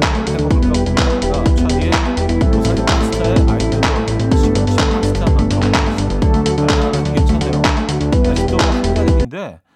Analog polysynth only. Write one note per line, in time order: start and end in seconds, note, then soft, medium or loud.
0.00 0.48 F#3 loud
0.00 0.48 A3 medium
0.00 0.48 D4 medium
0.00 0.48 A4 loud
0.51 0.83 G3 loud
0.51 0.83 B3 medium
0.51 0.83 E4 medium
0.51 0.83 B4 loud
0.86 2.38 G3 medium
0.86 2.38 B3 medium
0.86 2.38 E4 medium
0.86 2.38 B4 loud
2.41 2.74 A2 loud
2.41 2.74 G3 medium
2.41 2.74 C4 medium
2.41 2.74 E4 medium
2.41 2.74 A4 loud
2.77 4.29 A2 loud
2.77 4.29 G3 medium
2.77 4.29 C4 medium
2.77 4.29 E4 medium
2.77 4.29 A4 loud
4.31 4.64 G2 loud
4.31 4.64 G3 medium
4.31 4.64 B3 medium
4.31 4.64 D4 medium
4.31 4.64 A4 loud
4.67 6.19 G2 loud
4.67 6.19 G3 medium
4.67 6.19 B3 medium
4.67 6.19 D4 medium
4.67 6.19 A4 loud
6.22 6.55 F#3 loud
6.22 6.55 A3 medium
6.22 6.55 D4 medium
6.22 6.55 A4 loud
6.58 8.10 F#3 loud
6.58 8.10 A3 medium
6.58 8.10 D4 medium
6.58 8.10 A4 loud
8.12 8.45 G3 loud
8.12 8.45 B3 medium
8.12 8.45 E4 loud
8.12 8.45 B4 loud
8.48 9.25 G3 loud
8.48 9.25 B3 medium
8.48 9.25 E4 medium
8.48 9.25 B4 loud